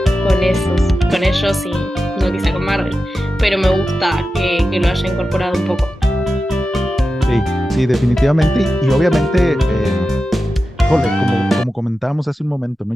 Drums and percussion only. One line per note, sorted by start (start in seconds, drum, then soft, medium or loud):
0.06 kick loud
0.06 closed hi-hat medium
0.30 kick medium
0.30 closed hi-hat medium
0.54 snare soft
0.54 closed hi-hat medium
0.78 kick medium
0.90 kick medium
1.02 kick medium
1.13 snare medium
1.24 kick medium
1.24 closed hi-hat medium
1.49 closed hi-hat soft
1.73 closed hi-hat soft
1.97 cross-stick medium
1.97 closed hi-hat medium
2.21 kick medium
2.21 closed hi-hat soft
2.44 kick medium
2.44 closed hi-hat medium
2.68 closed hi-hat soft
2.92 closed hi-hat soft
3.15 cross-stick medium
3.15 closed hi-hat medium
3.39 kick medium
3.39 closed hi-hat soft
3.63 kick medium
3.63 closed hi-hat medium
3.88 closed hi-hat soft
4.12 closed hi-hat soft
4.36 cross-stick medium
4.36 closed hi-hat medium
4.59 kick medium
4.59 closed hi-hat medium
4.83 kick medium
4.83 closed hi-hat medium
5.07 closed hi-hat soft
5.31 closed hi-hat soft
5.55 cross-stick medium
5.55 closed hi-hat medium
5.79 kick medium
5.79 closed hi-hat medium
6.03 kick medium
6.03 closed hi-hat medium
6.27 closed hi-hat soft
6.51 closed hi-hat soft
6.75 cross-stick medium
6.75 closed hi-hat medium
6.98 kick medium
6.98 closed hi-hat medium
7.22 kick loud
7.22 closed hi-hat medium
7.46 closed hi-hat medium
7.70 snare soft
7.70 closed hi-hat soft
7.94 snare loud
7.94 closed hi-hat medium
8.18 kick medium
8.18 closed hi-hat medium
8.42 kick medium
8.42 closed hi-hat medium
8.66 closed hi-hat medium
8.90 snare soft
8.90 closed hi-hat medium
9.13 snare medium
9.13 closed hi-hat medium
9.38 kick medium
9.38 closed hi-hat medium
9.61 kick medium
9.61 closed hi-hat medium
9.85 snare soft
9.85 closed hi-hat soft
10.09 closed hi-hat soft
10.32 snare medium
10.32 closed hi-hat medium
10.56 kick medium
10.56 closed hi-hat soft
10.80 kick loud
10.80 crash loud
11.04 ride medium
11.28 ride medium
11.51 snare loud
11.51 ride medium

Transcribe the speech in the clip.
con esos, con ellos y no quizá con Marvel, pero me gusta que, que lo haya incorporado un poco. Sí, sí, definitivamente. Y, obviamente, em, híjole, como, como comentábamos hace un momento, ¿no?